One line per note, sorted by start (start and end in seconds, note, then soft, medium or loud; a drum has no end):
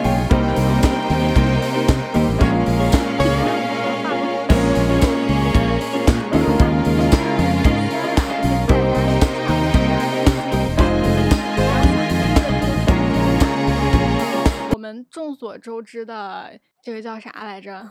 0.00 0.27 C#3 medium
0.00 0.29 G#3 medium
0.00 0.16 A#3 medium
0.00 0.26 F4 medium
0.00 0.29 F4 medium
0.00 0.26 C#5 medium
0.00 0.33 C#5 medium
0.00 0.33 D#5 medium
0.00 0.27 G#5 loud
0.04 0.26 B1 loud
0.04 0.16 F4 medium
0.04 0.17 G#4 medium
0.04 0.16 C#5 medium
0.04 0.29 G5 medium
0.04 open hi-hat medium
0.17 muted clean electric guitar stroke soft
0.30 0.52 C2 loud
0.30 2.39 C3 loud
0.30 2.10 G3 medium
0.30 0.46 A#3 medium
0.30 2.10 A#3 medium
0.30 2.38 A#3 medium
0.30 2.11 C4 medium
0.30 2.36 D#4 medium
0.30 0.44 D#4 medium
0.30 2.39 D#4 medium
0.30 2.11 D#4 medium
0.30 0.43 G4 medium
0.30 2.11 A#4 loud
0.30 2.36 C5 loud
0.30 0.43 C5 medium
0.30 2.36 G5 loud
0.30 kick loud
0.30 closed hi-hat medium
0.44 muted clean electric guitar stroke medium
0.56 0.78 C2 loud
0.56 muted clean electric guitar stroke soft
0.56 open hi-hat medium
0.70 0.82 A#3 medium
0.70 0.83 D#4 medium
0.70 0.82 G4 medium
0.70 0.82 C5 medium
0.83 muted clean electric guitar stroke medium
0.83 kick loud
0.83 snare loud
0.83 clap medium
0.83 closed hi-hat medium
0.83 tambourine loud
0.96 muted clean electric guitar stroke soft
1.10 1.30 D#2 loud
1.10 open hi-hat medium
1.22 muted clean electric guitar stroke soft
1.35 1.57 C2 loud
1.35 1.51 A#3 medium
1.35 1.48 D#4 loud
1.35 1.48 G4 loud
1.35 1.47 C5 loud
1.35 kick loud
1.35 closed hi-hat medium
1.48 muted clean electric guitar stroke medium
1.61 muted clean electric guitar stroke soft
1.61 open hi-hat medium
1.74 1.88 A#3 medium
1.74 1.87 D#4 medium
1.74 1.87 G4 medium
1.74 1.87 C5 medium
1.88 1.99 C3 loud
1.88 kick loud
1.88 snare loud
1.88 clap medium
1.88 closed hi-hat medium
1.88 tambourine medium
2.01 muted clean electric guitar stroke soft
2.13 2.25 D#2 loud
2.13 2.40 G3 medium
2.13 2.38 A#3 medium
2.13 2.30 A#3 medium
2.13 2.40 C4 medium
2.13 2.40 D#4 medium
2.13 2.28 D#4 medium
2.13 2.41 G4 medium
2.13 2.27 G4 medium
2.13 2.27 C5 medium
2.13 open hi-hat medium
2.28 2.38 A1 loud
2.28 muted clean electric guitar stroke soft
2.38 2.62 A#1 loud
2.38 4.49 A#2 medium
2.38 4.45 G#3 medium
2.38 4.49 G#3 medium
2.38 4.45 A#3 medium
2.38 2.49 A#3 medium
2.38 4.46 C#4 medium
2.38 2.56 C#4 medium
2.38 4.46 C#4 loud
2.38 4.49 C#4 loud
2.38 4.46 F4 medium
2.38 2.54 F4 medium
2.38 2.49 G#4 medium
2.38 2.54 G#4 medium
2.38 4.46 A#4 medium
2.38 4.47 A#4 medium
2.38 2.49 C#5 medium
2.38 2.53 C#5 medium
2.38 4.46 F5 loud
2.38 kick loud
2.38 closed hi-hat medium
2.54 muted clean electric guitar stroke medium
2.66 2.88 A#1 loud
2.66 muted clean electric guitar stroke soft
2.66 open hi-hat medium
2.80 2.92 C#4 medium
2.80 2.92 F4 medium
2.80 2.92 G#4 medium
2.80 2.92 C#5 medium
2.92 kick loud
2.92 snare loud
2.92 clap medium
2.92 closed hi-hat medium
2.92 tambourine loud
3.06 muted clean electric guitar stroke soft
3.19 3.40 C#2 loud
3.19 3.52 A#3 loud
3.19 3.52 G#4 loud
3.19 3.52 C#5 loud
3.19 open hi-hat medium
3.32 muted clean electric guitar stroke soft
3.45 3.60 C#4 loud
3.45 3.59 F4 medium
3.45 3.58 G#4 loud
3.45 3.57 C#5 loud
3.58 muted clean electric guitar stroke soft
3.72 muted clean electric guitar stroke soft
3.84 3.96 C#4 medium
3.84 3.96 F4 medium
3.84 3.97 G#4 medium
3.84 3.96 C#5 medium
3.97 muted clean electric guitar stroke soft
4.10 4.22 C#4 medium
4.10 4.23 F4 medium
4.10 4.24 G#4 medium
4.10 4.24 C#5 medium
4.23 4.36 C#4 medium
4.23 4.36 F4 medium
4.23 4.36 G#4 medium
4.23 4.36 C#5 medium
4.37 muted clean electric guitar stroke soft
4.49 4.71 A#1 loud
4.49 6.32 A#2 medium
4.49 6.29 G#3 loud
4.49 8.65 G#3 medium
4.49 6.30 A#3 loud
4.49 6.30 A#3 medium
4.49 4.56 C4 medium
4.49 4.65 C#4 medium
4.49 6.32 C#4 loud
4.49 4.64 F4 medium
4.49 6.30 F4 medium
4.49 6.30 G#4 medium
4.49 4.63 G#4 medium
4.49 6.31 A#4 medium
4.49 6.30 C#5 loud
4.49 4.63 C#5 medium
4.49 kick loud
4.49 crash loud
4.57 6.31 C#4 medium
4.64 muted clean electric guitar stroke medium
4.75 4.97 A#1 loud
4.75 muted clean electric guitar stroke soft
4.75 open hi-hat medium
4.89 5.01 C#4 medium
4.89 5.01 F4 medium
4.89 5.02 G#4 medium
4.89 5.01 C#5 medium
5.01 kick loud
5.01 snare loud
5.01 clap medium
5.01 closed hi-hat medium
5.01 tambourine loud
5.15 muted clean electric guitar stroke medium
5.29 5.50 C#2 medium
5.29 open hi-hat medium
5.42 muted clean electric guitar stroke medium
5.54 5.76 A#1 loud
5.54 5.70 C#4 medium
5.54 5.68 F4 medium
5.54 5.67 G#4 medium
5.54 5.66 C#5 loud
5.54 kick loud
5.54 closed hi-hat medium
5.67 muted clean electric guitar stroke soft
5.81 muted clean electric guitar stroke soft
5.81 open hi-hat medium
5.93 6.07 C#4 medium
5.93 6.06 F4 medium
5.93 6.06 G#4 medium
5.93 6.06 C#5 medium
6.07 6.18 A#2 loud
6.07 kick loud
6.07 snare loud
6.07 clap loud
6.07 closed hi-hat medium
6.07 tambourine medium
6.20 muted clean electric guitar stroke soft
6.32 6.44 D#2 medium
6.32 8.67 C#3 medium
6.32 8.38 G#3 medium
6.32 8.39 C#4 medium
6.32 6.48 C#4 loud
6.32 8.65 C#4 medium
6.32 8.39 D#4 medium
6.32 6.46 F4 loud
6.32 8.67 F4 loud
6.32 8.39 F4 medium
6.32 6.46 G#4 medium
6.32 6.40 A4 medium
6.32 8.65 A#4 medium
6.32 6.45 D#5 loud
6.32 8.65 F5 medium
6.32 open hi-hat medium
6.41 8.43 A#4 loud
6.46 6.57 D2 loud
6.46 muted clean electric guitar stroke soft
6.59 6.81 D#2 loud
6.59 6.75 C#4 medium
6.59 6.73 F4 medium
6.59 6.72 G#4 medium
6.59 6.71 D#5 medium
6.59 kick loud
6.59 closed hi-hat medium
6.73 muted clean electric guitar stroke soft
6.85 7.07 D#2 loud
6.85 muted clean electric guitar stroke soft
6.85 open hi-hat medium
6.99 7.11 C#4 medium
6.99 7.11 F4 medium
6.99 7.11 G#4 medium
6.99 7.11 D#5 medium
6.99 snare soft
7.12 muted clean electric guitar stroke soft
7.12 kick loud
7.12 snare loud
7.12 clap loud
7.12 closed hi-hat medium
7.12 tambourine loud
7.25 muted clean electric guitar stroke medium
7.39 7.59 F2 loud
7.39 open hi-hat medium
7.51 muted clean electric guitar stroke soft
7.64 7.86 G#2 loud
7.64 7.80 C#4 medium
7.64 7.77 F4 medium
7.64 7.77 G#4 loud
7.64 7.76 D#5 loud
7.64 kick loud
7.64 closed hi-hat medium
7.77 muted clean electric guitar stroke medium
7.91 muted clean electric guitar stroke soft
7.91 open hi-hat medium
8.04 8.16 C#4 medium
8.04 8.16 F4 medium
8.04 8.16 G#4 medium
8.04 8.16 D#5 medium
8.17 muted clean electric guitar stroke soft
8.17 kick loud
8.17 snare loud
8.17 clap loud
8.17 closed hi-hat medium
8.17 tambourine loud
8.30 8.42 C#4 medium
8.30 8.43 F4 medium
8.30 8.43 G#4 medium
8.30 8.43 D#5 medium
8.43 8.64 B1 loud
8.43 8.55 C#4 medium
8.43 8.55 F4 medium
8.43 8.55 G#4 medium
8.43 8.55 D#5 medium
8.43 open hi-hat medium
8.56 muted clean electric guitar stroke soft
8.68 8.90 C2 loud
8.68 10.77 C3 medium
8.68 10.74 A#3 medium
8.68 10.77 A#3 medium
8.68 10.75 C4 medium
8.68 8.84 C4 medium
8.68 10.77 D#4 loud
8.68 10.75 D#4 medium
8.68 10.75 D#4 loud
8.68 8.82 G4 medium
8.68 10.75 G4 medium
8.68 8.81 A#4 loud
8.68 10.75 C5 medium
8.68 10.76 C5 loud
8.68 8.81 D#5 loud
8.68 10.75 G5 loud
8.68 kick loud
8.68 closed hi-hat medium
8.82 muted clean electric guitar stroke soft
8.95 9.17 C2 loud
8.95 muted clean electric guitar stroke medium
8.95 open hi-hat medium
9.08 9.20 C4 medium
9.08 9.20 G4 medium
9.08 9.20 A#4 medium
9.08 9.20 D#5 medium
9.08 snare soft
9.21 muted clean electric guitar stroke soft
9.21 kick loud
9.21 snare loud
9.21 clap medium
9.21 closed hi-hat medium
9.21 tambourine loud
9.35 muted clean electric guitar stroke medium
9.48 9.69 D#2 loud
9.48 open hi-hat medium
9.60 muted clean electric guitar stroke medium
9.73 9.95 C2 loud
9.73 9.89 C4 medium
9.73 9.87 G4 medium
9.73 9.86 A#4 medium
9.73 9.85 D#5 loud
9.73 kick loud
9.73 closed hi-hat medium
9.87 muted clean electric guitar stroke soft
10.00 muted clean electric guitar stroke medium
10.00 open hi-hat medium
10.12 10.26 C4 medium
10.12 10.26 G4 medium
10.12 10.25 A#4 medium
10.12 10.25 D#5 medium
10.26 10.37 C3 loud
10.26 kick loud
10.26 snare loud
10.26 clap loud
10.26 closed hi-hat medium
10.26 tambourine loud
10.39 muted clean electric guitar stroke medium
10.52 10.63 C2 medium
10.52 10.67 C4 medium
10.52 10.65 G4 medium
10.52 10.65 A#4 loud
10.52 10.64 D#5 medium
10.52 open hi-hat medium
10.65 10.79 E1 medium
10.65 muted clean electric guitar stroke medium
10.77 11.00 F1 loud
10.77 12.86 D#3 medium
10.77 12.84 G#3 loud
10.77 10.87 G#3 medium
10.77 12.86 G#3 medium
10.77 12.84 C4 medium
10.77 10.99 D#4 medium
10.77 12.84 D#4 medium
10.77 12.84 F4 medium
10.77 10.87 F4 medium
10.77 12.87 F4 loud
10.77 12.85 F4 medium
10.77 10.92 G#4 medium
10.77 10.87 C5 loud
10.77 10.91 C5 medium
10.77 12.85 C5 loud
10.77 12.85 D#5 medium
10.77 10.90 D#5 medium
10.77 12.85 G#5 loud
10.77 kick loud
10.77 closed hi-hat medium
10.92 muted clean electric guitar stroke medium
11.04 11.26 F1 loud
11.04 muted clean electric guitar stroke medium
11.04 open hi-hat medium
11.17 11.29 D#4 medium
11.17 11.30 G#4 medium
11.17 11.30 C5 medium
11.17 11.30 D#5 medium
11.31 muted clean electric guitar stroke soft
11.31 kick loud
11.31 snare loud
11.31 clap loud
11.31 closed hi-hat medium
11.31 tambourine loud
11.44 muted clean electric guitar stroke soft
11.57 11.78 G#1 medium
11.57 11.80 G#3 medium
11.57 11.80 F4 loud
11.57 11.80 C5 loud
11.57 open hi-hat medium
11.70 muted clean electric guitar stroke medium
11.82 11.94 F2 loud
11.82 12.03 D#4 medium
11.82 11.96 G#4 medium
11.82 11.95 C5 loud
11.82 11.95 D#5 medium
11.82 kick loud
11.82 closed hi-hat medium
11.96 muted clean electric guitar stroke soft
12.08 12.21 F2 medium
12.08 muted clean electric guitar stroke soft
12.08 open hi-hat medium
12.22 12.34 A#1 loud
12.22 12.34 D#4 medium
12.22 12.35 G#4 medium
12.22 12.35 C5 medium
12.22 12.34 D#5 medium
12.36 muted clean electric guitar stroke soft
12.36 kick loud
12.36 snare loud
12.36 clap loud
12.36 closed hi-hat medium
12.36 tambourine loud
12.49 12.60 C2 medium
12.49 12.60 D#4 medium
12.49 12.60 G#4 medium
12.49 12.61 C5 medium
12.49 12.61 D#5 medium
12.61 12.73 A#1 medium
12.61 12.74 D#4 medium
12.61 12.74 G#4 medium
12.61 12.74 C5 medium
12.61 12.73 D#5 medium
12.61 open hi-hat medium
12.74 12.86 A1 medium
12.74 muted clean electric guitar stroke soft
12.87 13.09 A#1 loud
12.87 14.70 C#3 loud
12.87 14.68 G#3 loud
12.87 14.68 A#3 medium
12.87 14.70 A#3 medium
12.87 13.03 C#4 medium
12.87 14.68 C#4 medium
12.87 13.00 F4 medium
12.87 14.68 F4 medium
12.87 14.69 F4 medium
12.87 14.70 G#4 loud
12.87 13.00 G#4 medium
12.87 14.69 A#4 loud
12.87 14.68 C#5 loud
12.87 12.99 C#5 medium
12.87 14.68 A#5 loud
12.87 kick loud
12.87 closed hi-hat medium
13.00 muted clean electric guitar stroke soft
13.13 13.36 A#1 medium
13.13 muted clean electric guitar stroke soft
13.13 open hi-hat medium
13.27 13.39 C#4 soft
13.27 13.39 F4 medium
13.27 13.40 G#4 medium
13.27 13.39 C#5 medium
13.40 muted clean electric guitar stroke soft
13.40 kick loud
13.40 snare loud
13.40 clap medium
13.40 closed hi-hat medium
13.40 tambourine loud
13.53 muted clean electric guitar stroke medium
13.67 13.88 C#2 medium
13.67 open hi-hat medium
13.80 muted clean electric guitar stroke medium
13.93 14.14 A#1 loud
13.93 14.08 C#4 loud
13.93 14.07 F4 loud
13.93 14.06 G#4 medium
13.93 14.05 C#5 loud
13.93 kick loud
13.93 closed hi-hat medium
14.06 muted clean electric guitar stroke soft
14.19 muted clean electric guitar stroke soft
14.19 open hi-hat medium
14.32 14.46 C#4 medium
14.32 14.45 F4 medium
14.32 14.45 G#4 medium
14.32 14.45 C#5 medium
14.46 kick loud
14.46 snare loud
14.46 clap loud
14.46 closed hi-hat medium
14.46 tambourine medium
14.59 muted clean electric guitar stroke medium
14.71 14.74 G3 medium